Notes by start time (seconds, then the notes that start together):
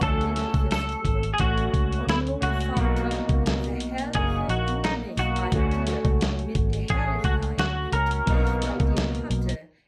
0.01 D2 A3 C#4 F#4 A4, kick, closed hi-hat
0.21 closed hi-hat
0.36 snare, closed hi-hat
0.54 C#2, kick, closed hi-hat
0.71 A4, snare, closed hi-hat
0.89 closed hi-hat
1.05 G#1, kick, closed hi-hat
1.23 closed hi-hat
1.34 G#4
1.38 A1 A3 C#4 F#4, kick, closed hi-hat
1.58 closed hi-hat
1.74 C#2, kick, closed hi-hat
1.93 closed hi-hat
2.07 D2 E4, snare, closed hi-hat
2.27 closed hi-hat
2.41 C#2 A3 C#4 F#4, closed hi-hat
2.60 closed hi-hat
2.75 B1 B2 A#3 D#4, kick, closed hi-hat
2.80 F#4
2.96 closed hi-hat
3.11 snare, closed hi-hat
3.29 C#2, kick, closed hi-hat
3.46 snare, closed hi-hat
3.64 closed hi-hat
3.79 B1, closed hi-hat
3.98 closed hi-hat
4.13 F#1 A#3 D#4 F#4 G#4, kick, closed hi-hat
4.48 A#1 F#4, closed hi-hat
4.68 closed hi-hat
4.84 D#4, snare, closed hi-hat
5.17 B1 A#3 D#4 F#4, closed hi-hat
5.36 closed hi-hat
5.52 D2 A3 C#4 F#4, kick, closed hi-hat
5.71 closed hi-hat
5.87 snare, closed hi-hat
6.05 C#2, kick, closed hi-hat
6.21 snare, closed hi-hat
6.39 closed hi-hat
6.55 G#1, kick, closed hi-hat
6.73 closed hi-hat
6.88 A1 A3 C#4 F#4 G#4, kick, closed hi-hat
7.24 C#2 F#4, kick, closed hi-hat
7.43 closed hi-hat
7.58 D2 F#4, snare, closed hi-hat
7.92 C#2 C#4 F#4 A#4, closed hi-hat
8.11 closed hi-hat
8.26 B1 B2 A#3 D#4, kick, closed hi-hat
8.31 F#4
8.47 closed hi-hat
8.62 snare, closed hi-hat
8.80 C#2, kick, closed hi-hat
8.97 snare, closed hi-hat
9.15 closed hi-hat
9.30 B1, closed hi-hat
9.49 closed hi-hat